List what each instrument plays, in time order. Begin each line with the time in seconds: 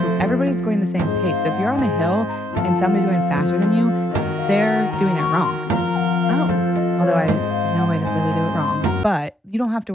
Already playing: cello F3, harp F3 C4 C5, bassoon A3, flute A4, viola C5
0.18 harp C4 F4 A4, frame drum
0.47 frame drum
0.96 cello G#2, harp G#2 C4 D#4 G#4, viola C5, flute D#5, frame drum
1.01 bassoon D#4
1.26 flute F5
1.51 flute F#5
1.73 harp C4 D#4 G#4
1.78 bassoon D#4, viola C5, flute G#5, frame drum
2.04 frame drum
2.29 flute A#5
2.52 harp F3 C4 F4 A4, viola A4, flute A5
2.56 cello F3, bassoon F4, frame drum
2.81 flute F#5
3.09 flute F5
3.31 harp C4 F4 A4, flute C5
3.36 bassoon F4, viola A4, frame drum
3.62 frame drum
4.09 harp D#3 D#4 F#4 A#4, flute D#5
4.14 cello D#3, bassoon F#4, viola A#4, frame drum
4.39 flute F5
4.65 flute F#5
4.90 bassoon F#4, viola A#4, flute A#5, frame drum
5.18 flute C#6, frame drum
5.44 flute C6
5.65 harp F3 C4 F4 A#4, flute A#5
5.70 cello F3, bassoon F4, viola A#4, frame drum
5.96 flute F#5
6.22 flute F5
6.45 harp C4 F4 A4, bassoon F4, flute C5
6.49 viola A4, frame drum
6.76 flute D#5, frame drum
7.00 flute C#5
7.24 cello G#2, harp G#2 C4 D#4 C5, bassoon D#4, viola C5, flute D#5
7.28 frame drum
7.51 flute F5
7.78 flute F#5
8.02 harp C4 D#4 C5, viola C5, flute G#5
8.06 bassoon D#4, frame drum
8.32 frame drum
8.59 flute C6
8.80 harp C#4 F#4 A#4, frame drum
8.84 cello F#2, harp F#2, bassoon F#4, viola A#4, flute A#5